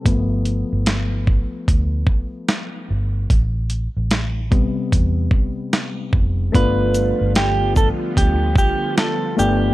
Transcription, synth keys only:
X:1
M:4/4
L:1/8
Q:"Swing 16ths" 1/4=74
K:Gmix
V:1 name="Synth keys"
[F,A,B,]3 z4 z | z3 [C,G,B,]3 z2 | [A,B,DF]3 z4 [A,B,DG] |]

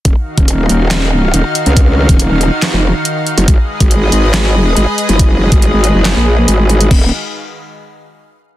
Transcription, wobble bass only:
X:1
M:4/4
L:1/16
Q:1/4=140
K:Ebm
V:1 name="Wobble bass" clef=bass
E,,, z2 E,,,3 E,,,6 E,,, z2 D,,- | D,,3 E,,,2 E,,,2 z2 F,,,2 z4 G,,, | z3 A,,,3 A,,,6 A,,, z2 G,,,- | G,,,3 A,,,2 A,,,2 G,,,2 B,,,3 A,,,4 |
E,,,2 z12 z2 |]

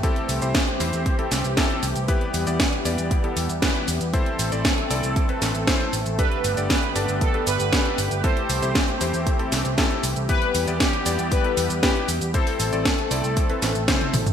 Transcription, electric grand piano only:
X:1
M:4/4
L:1/16
Q:1/4=117
K:Am
V:1 name="Electric grand piano"
[CEGA]3 [CEGc] z2 [CEGc]3 [CEGA]2 z [CEGA]2 z2 | [B,EGB]3 [B,EGd] z2 [B,EGd]3 [B,EGA]2 z [B,EGB]2 z2 | [CEAc]3 [CEAd] z2 [CEAd]3 [CEAB]2 z [CEAc]2 z2 | [DGAB]3 [DGAd] z2 [DGAd]3 [DGAB]2 z [DGAB]2 z2 |
[CEGA]3 [CEGc] z2 [CEGc]3 [CEGA]2 z [CEGA]2 z2 | [B,EGB]3 [B,EGd] z2 [B,EGd]3 [B,EGA]2 z [B,EGB]2 z2 | [CEAc]3 [CEAd] z2 [CEAd]3 [CEAB]2 z [CEAc]2 z2 |]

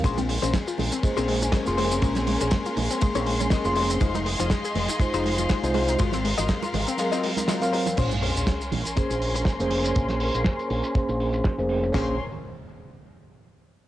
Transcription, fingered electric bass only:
X:1
M:4/4
L:1/16
Q:"Swing 16ths" 1/4=121
K:Bbm
V:1 name="Fingered electric bass" clef=bass
B,,,3 B,,, z2 B,,, z2 B,,,3 z F,,,3 | B,,,3 B,,, z2 B,,, z2 B,,,3 z F,,,3 | F,,,3 F,,, z2 F,,, z2 F,,,3 z C,,3 | A,,,3 A,,, z2 A,,, z8 z |
B,,,3 B,,, z2 B,,, z2 B,,,3 z F,,,3 | B,,,3 B,,, z2 B,,, z2 B,,,3 z F,,,3 | B,,,2 z12 z2 |]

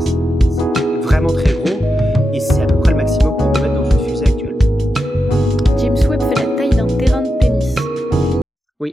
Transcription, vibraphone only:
X:1
M:4/4
L:1/16
Q:"Swing 16ths" 1/4=86
K:G#m
V:1 name="Vibraphone"
z4 G2 B4 d2 c4 | d3 c3 A6 B4 | c6 B2 d2 c2 A3 B |]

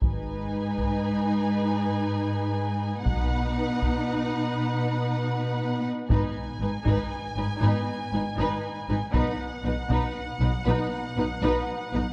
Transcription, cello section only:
X:1
M:3/4
L:1/8
Q:1/4=118
K:G#m
V:1 name="Cello section" clef=bass
G,,6- | G,,6 | B,,6- | B,,4- B,, z |
G,, z G,, G,, z G,, | G,, z G,, G,, z G,, | B,, z B,, B,, z B,, | B,, z B,, B,, z B,, |]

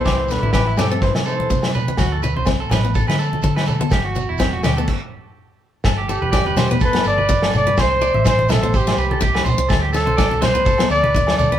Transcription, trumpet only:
X:1
M:4/4
L:1/8
Q:"Swing 16ths" 1/4=124
K:G
V:1 name="Trumpet"
c B B A c c2 z | z8 | z8 | z G3 B d2 d |
c2 c A G3 z | z A2 c2 d2 d |]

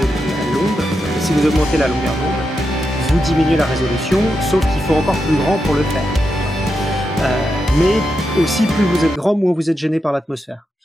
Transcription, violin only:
X:1
M:3/4
L:1/8
Q:1/4=118
K:G
V:1 name="Violin"
b3 d' f2 | g4 a2 | g2 _e2 g2 | a4 b2 |
a2 g2 b2 | c'2 d'2 c'2 |]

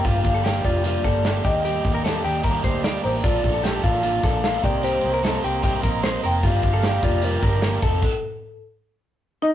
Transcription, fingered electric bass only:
X:1
M:4/4
L:1/8
Q:1/4=150
K:Gm
V:1 name="Fingered electric bass" clef=bass
G,,, G,,,2 F,,,2 G,,,2 E,,- | E,, E,,2 E,,2 D,,2 A,,, | B,,, B,,,2 A,,,2 B,,,2 C,,- | C,, C,,2 C,,2 B,,,2 F,,, |
G,,, G,,,2 F,,,2 G,,,2 F,,, | z8 |]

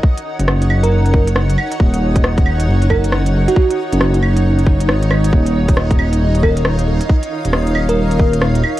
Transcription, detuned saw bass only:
X:1
M:4/4
L:1/16
Q:"Swing 16ths" 1/4=136
K:Ebm
V:1 name="Detuned saw bass" clef=bass
z3 G,,,8- G,,,3 z2 | E,,,8 G,,,6- G,,, z | z3 G,,,6- G,,, G,,,2 A,,,4 | E,,,8 E,,,6- E,,, z |
z3 E,,,8- E,,,3 z2 |]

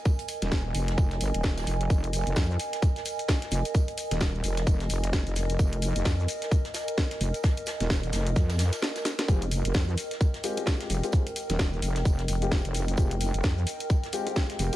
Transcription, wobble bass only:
X:1
M:4/4
L:1/16
Q:"Swing 16ths" 1/4=130
K:Fm
V:1 name="Wobble bass" clef=bass
z3 E,,,3 F,,,2 F,,,2 G,,, E,,,3 F,,,2 | F,,,3 F,,, F,,2 z8 F,,, z | z3 E,,,3 F,,,2 F,,,2 F,,,3 F,,,3 | F,,,3 F,,, F,,2 z8 F,,, z |
z3 E,,,3 F,,,2 F,,3 z4 z | F,,,3 F,,, F,,2 z8 F,,, z | z3 E,,,3 F,,,2 F,,,2 F,,,3 F,,,3 | F,,,3 F,,, F,,2 z8 F,,, z |]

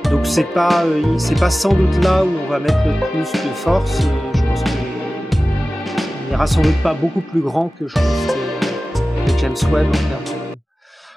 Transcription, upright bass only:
X:1
M:4/4
L:1/16
Q:"Swing 16ths" 1/4=91
K:Eb
V:1 name="Upright bass" clef=bass
E,,2 z4 B,,,2 z2 D,,3 z3 | A,,,2 z4 G,,,2 z2 B,,,3 z3 | G,,,2 z4 F,,,2 z8 | E,,2 z4 B,,,2 z2 D,,3 z3 |]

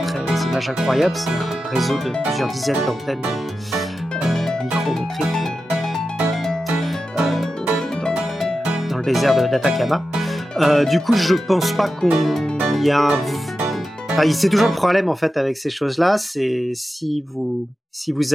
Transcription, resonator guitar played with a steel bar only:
X:1
M:4/4
L:1/16
Q:"Swing" 1/4=243
K:Emix
V:1 name="Resonator guitar played with a steel bar"
d2 B2 G2 E2 F4 z2 c2 | B2 G2 F2 A2 G2 A2 B2 =c2 | d2 e2 f2 g2 f2 e2 c2 f2- | f8 z8 |
z2 =c2 ^c2 d2 e2 f2 g2 a2 | g2 f2 g2 a2 g2 B2 e2 g2 | a2 g2 f2 =f2 e6 d2 | c2 B2 A2 B2 c2 A2 z2 B2 |
d2 e4 d2 e4 z4 | z2 B2 d2 e4 d2 e3 z | z6 c2 B2 d2 f2 ^d2 | e2 d2 c2 =c2 B2 E2 G2 B2 |
A2 G2 F2 E2 F2 A2 B2 G2 | F2 G2 (3F2 E2 G2 A2 F2 B2 G2 | A2 B2 c2 d2 c2 A2 G2 B2 |]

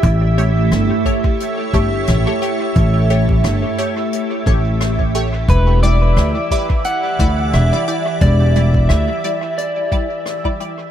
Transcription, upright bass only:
X:1
M:4/4
L:1/8
Q:"Swing 16ths" 1/4=88
K:Edor
V:1 name="Upright bass" clef=bass
A,,,2 G,,, z2 G,,, A,,, z | A,,,2 G,,, z2 A,,,3 | E,,,2 D,, z2 D,, E,,, z | E,,,2 D,, z4 z |]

